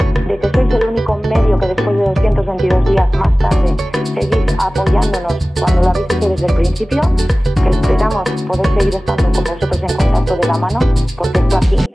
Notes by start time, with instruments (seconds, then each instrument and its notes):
0.00 tine electric piano D3 A3 C#4 E4 F#4, clean electric guitar A4 C#5, kick, cross-stick, low conga
0.16 cross-stick, high conga
0.44 clean electric guitar G4 B4, high conga
0.54 tine electric piano D3 A3 C#4 E4 F#4, kick, cross-stick
0.71 clean electric guitar F#4 A4
0.81 cross-stick
0.97 clean electric guitar G4 B4, high conga
1.08 high conga, low conga
1.24 clean electric guitar F#4 A4, high conga
1.35 tine electric piano A2 B3 D4 E4 G4, clean electric guitar A4 D5, kick, low conga
1.63 clean electric guitar G4 B4, high conga
1.78 tine electric piano A2 B3 D4 E4 G4, clean electric guitar F#4 A4, cross-stick
2.06 high conga
2.16 tine electric piano A2 B3 D4 E4 G4, clean electric guitar B4 D5, kick, low conga
2.32 high conga
2.59 clean electric guitar G4 B4, high conga
2.70 tine electric piano A2 B3 D4 E4 G4, kick, cross-stick
2.86 clean electric guitar F#4 A4
2.97 kick, cross-stick
3.13 clean electric guitar E4 G4, high conga
3.24 kick, high conga, low conga
3.40 clean electric guitar F#4 A4, high conga
3.51 tine electric piano D3 A3 C#4 E4 F#4, clean electric guitar A4 D5, kick, low conga, shaker
3.67 shaker
3.79 clean electric guitar A4 C#5, high conga, shaker
3.94 tine electric piano D3 A3 C#4 E4 F#4, clean electric guitar G4 B4, cross-stick, shaker
4.05 shaker
4.21 high conga, shaker
4.32 tine electric piano D3 A3 C#4 E4 F#4, clean electric guitar A4 C#5, kick, cross-stick, low conga, shaker
4.48 cross-stick, high conga, shaker
4.60 shaker
4.75 clean electric guitar G4 B4, high conga, shaker
4.86 tine electric piano D3 A3 C#4 E4 F#4, kick, cross-stick, shaker
5.02 clean electric guitar F#4 A4, shaker
5.14 cross-stick, shaker
5.29 clean electric guitar G4 B4, high conga, shaker
5.41 high conga, low conga, shaker
5.56 clean electric guitar F#4 A4, high conga, shaker
5.67 tine electric piano E2 G3 B3 D4 F#4, clean electric guitar B4 E5, kick, low conga, shaker
5.83 shaker
5.94 clean electric guitar B4 D5, high conga, shaker
6.10 tine electric piano E2 G3 B3 D4 F#4, clean electric guitar G4 B4, cross-stick, shaker
6.21 shaker
6.37 high conga, shaker
6.48 tine electric piano E2 G3 B3 D4 F#4, clean electric guitar B4 D5, kick, low conga, shaker
6.64 high conga, shaker
6.76 shaker
6.91 clean electric guitar G4 B4, high conga, shaker
7.02 tine electric piano E2 G3 B3 D4 F#4, kick, shaker
7.18 clean electric guitar F#4 A4, shaker
7.30 kick, cross-stick, shaker
7.45 clean electric guitar G4 B4, high conga, shaker
7.56 tine electric piano D3 A3 C#4 E4 F#4, kick, high conga, low conga, shaker
7.72 clean electric guitar F#4 A4, high conga, shaker
7.83 tine electric piano D3 A3 C#4 E4 F#4, clean electric guitar A4 D5, kick, low conga, shaker
7.99 shaker
8.10 clean electric guitar A4 C#5, high conga, shaker
8.26 tine electric piano D3 A3 C#4 E4 F#4, clean electric guitar G4 B4, cross-stick, shaker
8.37 shaker
8.53 high conga, shaker
8.64 tine electric piano D3 A3 C#4 E4 F#4, clean electric guitar A4 C#5, kick, cross-stick, low conga, shaker
8.80 cross-stick, high conga, shaker
8.92 shaker
9.07 clean electric guitar G4 B4, high conga, shaker
9.18 tine electric piano D3 A3 C#4 E4 F#4, kick, cross-stick, shaker
9.34 clean electric guitar F#4 A4, shaker
9.46 cross-stick, shaker
9.61 clean electric guitar G4 B4, high conga, shaker
9.73 high conga, low conga, shaker
9.88 clean electric guitar F#4 A4, high conga, shaker
10.00 tine electric piano A2 B3 D4 E4 G4, clean electric guitar A4 D5, kick, low conga, shaker
10.15 shaker
10.27 clean electric guitar G4 B4, high conga, shaker
10.43 tine electric piano A2 B3 D4 E4 G4, clean electric guitar F#4 A4, cross-stick, shaker
10.54 shaker
10.70 high conga, shaker
10.81 tine electric piano A2 B3 D4 E4 G4, clean electric guitar G4 B4, kick, low conga, shaker
10.96 high conga, shaker
11.08 shaker
11.24 clean electric guitar F#4 A4, high conga, shaker
11.35 tine electric piano A2 B3 D4 E4 G4, kick, cross-stick, shaker
11.50 clean electric guitar E4 G4, shaker
11.62 kick, snare, shaker
11.77 clean electric guitar F#4 A4, snare, high conga, shaker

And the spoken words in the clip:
de que sois el único medio que después de 222 días más tarde seguís apoyándonos cuando lo habéis hecho desde el principio, que esperamos poder seguir estando con vosotros en contacto de la mano, porque esto aquí